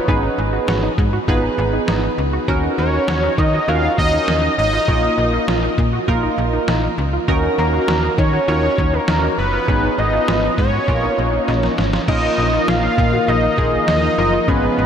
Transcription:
Already playing: B4
0.08 G#1 B3 C#4 D#4 G#4 B4, kick
0.23 D#4
0.38 G#1
0.53 F#4
0.68 G#1 F#4, snare
0.83 D#4
0.98 G#2, kick
1.13 F#4
1.28 G#1 B3 D#4 F4 G#4 B4, kick
1.43 D#4
1.58 G#1
1.73 D#4
1.88 G#1 D#4, snare
2.03 D#4
2.18 C#2
2.33 F#4
2.48 D#2 C#4 D#4 F#4 A#4, kick
2.64 D#4
2.78 D#2 C#5
2.93 F#4
3.08 D#2 F#4, snare
3.23 D#4
3.38 D#3 D#5, kick
3.53 F#4
3.68 D#2 C#4 D#4 F4 F#4 A#4 F5
3.84 D#4
3.98 D#2 D#5, kick
4.13 D#4
4.28 D#2 D#4, snare
4.43 D#4
4.58 G#1 D#5
4.73 F4
4.88 A#1 A#3 C#4 D#4 F4 A#4, kick
5.03 D#4
5.18 A#1
5.33 F4
5.48 A#1 F4, snare
5.63 D#4
5.78 A#2, kick
5.93 F#4
6.08 A#1 A#3 D#4 F4 A#4, kick
6.23 D#4
6.38 A#1
6.53 D#4
6.68 A#1 D#4, snare
6.83 D#4
6.98 C#2
7.13 F4
7.28 D#2 C#4 D#4 F#4 A#4, kick
7.43 D#4
7.58 D#2 A#4
7.73 F#4
7.88 D#2 F#4, snare
8.03 D#4
8.18 D#3 C#5, kick
8.33 F#4
8.48 D#2 C#4 D#4 F4 F#4 A#4 C#5
8.63 D#4
8.78 D#2, kick
8.93 D#4 A#4
9.08 D#2 D#4, snare
9.23 D#4
9.38 F#1 B4
9.53 F4
9.68 G#1 B3 C#4 D#4 G#4 B4, kick
9.83 D#4
9.98 G#1 D#5
10.13 F4
10.28 G#1 F4, snare
10.43 D#4
10.58 G#2 C#5, kick
10.73 F#4
10.88 A#1 A#3 C#4 F4 A#4, kick
11.03 D#4
11.18 A#1
11.33 D#4
11.48 A#1 D#4, snare
11.63 D#4, snare
11.78 G#1, snare
11.93 F4, snare
12.08 A#1 D#3 F3 A#3 C#4 D#4 F4 A#4 D#5, kick, crash
12.23 D#4
12.38 A#1
12.53 F4
12.68 A#1 F4 F5, snare
12.83 D#4
12.98 A#2, kick
13.13 F#4
13.28 A#1 F4 D#5
13.43 D#4
13.58 A#1 A#3 D#4 F4 G#4, kick
13.73 D#4
13.88 D#2 D#4 D#5, snare
14.03 D#4
14.18 F#1 A#3 D#4 F4 A#4
14.33 F4
14.48 G#1 C#3 G#3 B3 C#4 F4 G#4 B4, kick
14.63 D#4
14.78 G#1

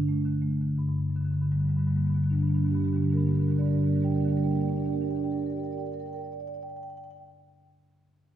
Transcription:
Already playing: G2 D4
0.08 A3
0.26 D3
0.42 A3
0.61 D3
0.79 G2
0.89 G2
0.99 G2
1.10 G2
1.16 D3
1.21 G2 D3
1.31 G2 D3
1.42 G2 D3
1.52 G2 D3 G3
1.61 D3 G3
1.65 G2
1.69 D3 G3
1.76 G2 D3 G3
1.87 G2 D3 G3 A#3
1.96 G2 D3 G3 A#3
2.04 D3 G3 A#3
2.09 G2
2.13 D3 G3 A#3
2.20 G2 G3 A#3
2.26 D3
2.30 G2 G3 A#3 D4
2.35 D3
2.39 G2 G3 A#3 D4
2.44 D3 D4
2.49 G3 A#3
2.54 G2 D3 A#3 D4
2.59 G3 D4
2.64 G2 D3 A#3
2.68 G3 D4 G4
2.74 G2 D3 G3 A#3 G4
2.79 A#3 D4
2.84 G2 D3 G3 G4
2.88 A#3 D4 G4
2.93 G2 D3 G3 A#3 D4
2.99 D3 D4 G4
3.04 G2 G3 A#3 G4
3.10 D3 G3 A#3 D4 G4 A#4
3.17 G2 A#3 D4 G4 A#4
3.21 D3 G3
3.26 G2 G3 A#3 D4 G4 A#4
3.30 D3
3.35 G3 A#3 D4 G4 A#4
3.39 G2 D3 D4 G4 A#4
3.44 D3 G3 A#3 G4
3.50 G2 A#3 D4 A#4
3.56 D3 G3 A#3 D4 G4 A#4 D5
3.61 G2 G4 A#4
3.65 D3 G3 A#3 D4 D5
3.70 G2 G4 A#4 D5
3.75 D3 G3 A#3 D4 A#4
3.79 G4 D5
3.83 G2 D3 G3 A#3 D4 G4 A#4
3.89 D4 G4 A#4 D5
3.94 D3 G3 A#3 D4 D5
4.00 G3 A#3 G4 A#4 D5
4.04 D3 D4 G4 A#4 G5
4.10 G3 A#3 D4 D5 G5
4.15 D3 G4 A#4 D5 G5
4.20 G3 A#3 D4 G4 A#4
4.25 D3 G3 A#3 D5 G5
4.29 D4 G4 A#4 D5 G5
4.36 G3 A#3 D4 G4 A#4 D5 G5
4.44 G3 A#3 D4 G4 A#4 D5 G5
4.50 A#3 D4 G4 A#4 G5
4.55 G3 G4 D5 G5
4.59 A#3 D4 A#4 D5 G5
4.65 A#3 G4 A#4
4.69 D4 G4 D5 G5
4.73 A#3 A#4 D5 G5
4.77 D4 G4 A#4
4.82 A#3 D4 G4 D5 G5
4.87 A#4 D5 G5
4.92 A#3 D4 G4 A#4 G5
4.98 D4 G4 A#4 D5
5.03 D5 G5
5.08 D4 G4 A#4 G5
5.12 G4 A#4 D5
5.17 D4 D5 G5
5.23 D4 G4 A#4 D5 G5
5.30 D4 G4 A#4 G5
5.34 G4 D5 G5
5.39 A#4 D5
5.44 G4 A#4 G5
5.50 G4 A#4 D5 G5
5.56 G4 A#4 D5 G5
5.64 G4 A#4 D5 G5
5.71 G4 A#4 D5 G5
5.78 A#4 D5 G5
5.86 A#4 D5 G5
5.92 A#4 D5 G5
5.99 A#4 D5 G5
6.06 A#4 D5 G5
6.13 A#4 D5 G5
6.19 A#4 G5
6.24 D5 G5
6.32 D5 G5
6.40 D5 G5
6.47 D5 G5
6.54 D5 G5
6.62 D5 G5
6.70 G5
6.76 G5
6.83 G5
6.90 G5
6.97 G5
7.04 G5
7.11 G5

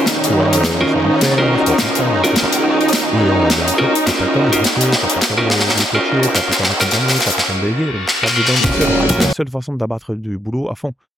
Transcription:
Already playing: D#3 C#4 D#4
0.06 D#1, kick, snare, closed hi-hat
0.24 closed hi-hat
0.53 closed hi-hat
0.64 F#1, kick, snare, closed hi-hat
0.81 C#4 F4 F#4 A#4
1.09 F#1
1.21 kick, snare, closed hi-hat
1.38 G#1 C#4 F4 F#4 A#4
1.50 D#1
1.66 F#1, closed hi-hat
1.78 C#4 F4 F#4 A#4, kick, snare, closed hi-hat
1.95 C#2, closed hi-hat
2.24 C#4 F4 F#4 A#4, closed hi-hat
2.36 kick, snare, closed hi-hat
2.53 closed hi-hat
2.81 D#2, closed hi-hat
2.88 closed hi-hat
2.93 kick, snare, closed hi-hat
2.98 closed hi-hat
3.10 D#1
3.50 C#2, kick, snare, closed hi-hat
3.68 closed hi-hat
3.78 C#4 F4 F#4 A#4
3.95 closed hi-hat
4.06 D#1 C#4 F4 F#4 A#4, kick, snare, closed hi-hat
4.52 C#4 F4 F#4 A#4, closed hi-hat
4.64 D#1, kick, snare, closed hi-hat
4.81 closed hi-hat
4.92 snare
5.10 closed hi-hat
5.21 F#1, kick, snare, closed hi-hat
5.37 C#4 F4 F#4 A#4
5.50 snare
5.59 snare
5.66 F#1, snare
5.78 kick, snare, closed hi-hat
5.95 G#1 C#4 F4 F#4 A#4
6.23 F#1, closed hi-hat
6.35 C#4 F4 F#4 A#4, kick, snare, closed hi-hat
6.52 C#2, snare, closed hi-hat
6.64 snare
6.80 C#4 F4 F#4 A#4, snare, closed hi-hat
6.91 kick, snare, closed hi-hat
7.08 snare, closed hi-hat
7.11 closed hi-hat
7.16 closed hi-hat
7.20 snare, closed hi-hat
7.26 closed hi-hat
7.30 closed hi-hat
7.38 D#2, snare
7.49 reverse cymbal
8.08 snare
8.23 C#4 F4 F#4 A#4, snare
8.35 C#4 F4 F#4 A#4
8.46 snare
8.55 snare
8.64 D#1 D#3 F#3 C#4 F4 F#4 A#4, kick, snare, closed hi-hat, crash, impact
8.81 closed hi-hat
9.09 A#1 C#4 F4 F#4 A#4, closed hi-hat
9.20 C#2, snare, closed hi-hat

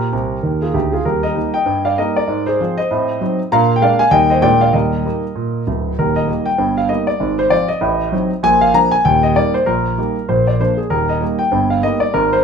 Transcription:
Already playing: A#2 G4 A#4
0.12 C2 C3
0.43 D#2 D#3
0.62 F4 G#4
0.74 D2 D3 D#4 G4
0.92 F4 G#4
1.05 D#2 G3 G4 A#4
1.23 A#4 D#5
1.35 G3 A#3 D#4
1.54 D#5 G5
1.66 G2
1.85 D5 F5
1.98 G3 A#3 D#4 A#4 D#5
2.16 A#4 D5
2.28 G#2
2.46 G#4 C5
2.60 F3 C4 F4
2.78 C5 D#5
2.91 A2 C4
3.21 F#3 C4 D#4
3.52 A#2 D4 F5 A#5
3.76 G5
3.82 G#3 A#3 D4 D5 F5
3.99 F5 G#5
4.11 D#2 G3 A#3 D#4 D#5 G5
4.30 C5 D#5
4.42 A#2 G#3 A#3 D4 D5 G5
4.61 D5 F5
4.73 D#2 G3 A#4 D#5
5.05 G3 A#3 D#4
5.36 A#2
5.67 D1 D2
5.99 D#1 D#2 A#4
6.16 D#5
6.28 G3 A#3
6.46 G5
6.58 G1 G2
6.78 F5
6.89 G3 A#3 D#4 D#5
7.07 D5
7.20 G#1 G#2
7.39 C5
7.50 F3 C4 F4 D5
7.68 D#5
7.81 A1 A2
8.12 F#3 C4 D#4
8.43 A#1 A#2 G#5
8.61 F5
8.74 F3 A#3 D4 A#5
8.91 G#5
9.05 D#1 D#2 G5
9.23 D#5
9.36 G3 A#3 D#4 D5
9.54 C5
9.66 A#1 A#2 A#4
9.98 G3 A#3 D#4
10.29 A#1 A#2 C5
10.47 D5
10.60 F3 A#3 D4 C5
10.77 G#4
10.90 D#1 D#2 A#4
11.09 D#5
11.21 G3 A#3 D#4
11.39 G5
11.52 G1 G2
11.70 F5
11.83 G3 A#3 D#4 D#5
12.00 D5
12.14 G#1 G#2 A#4
12.33 C5

